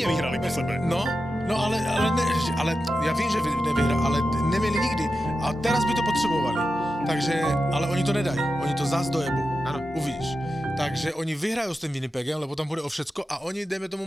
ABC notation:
X:1
M:4/4
L:1/16
Q:1/4=66
K:F
V:1 name="Flute"
f4 f2 a2 c'2 b2 c'4- | c'4 a4 b4 a2 g2 | f2 z2 g2 f2 a2 f2 g4 |]
V:2 name="Grand piano"
[cac']4 [af'a']4 [ge'g']4 [ec'e']4 | [fc'f']4 [c'a'c'']4 [bf'b']4 [fd'f']4 | [_df_d']4 [bf'b']4 [af'a']6 [gg']2 |]
V:3 name="Grand piano" clef=bass
[F,,,F,,] A, C, A, c A, C, A, E,, B, E, B, c B, E, B, | [_E,,,_E,,] A, _E, A, c A, E, A, D,, F, D, F, B F, D, F, | _D,, F, _D, F, _c F, D, F, =C,, F, C, F, C,, E, G,, E, |]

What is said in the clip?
nevyhrali po sebe. No, no ale, ale, ne, ale já vím, že vy- nevyhra, ale neměli nikdy. A teraz by to potřebovali. No. Takže, ale oni to nedají. Oni to zas dojebou. Ano. Uvidíš. Takže oni vyhrajú s tým Winnipegem, lebo tam bude o všecko a oni, dejme tomu,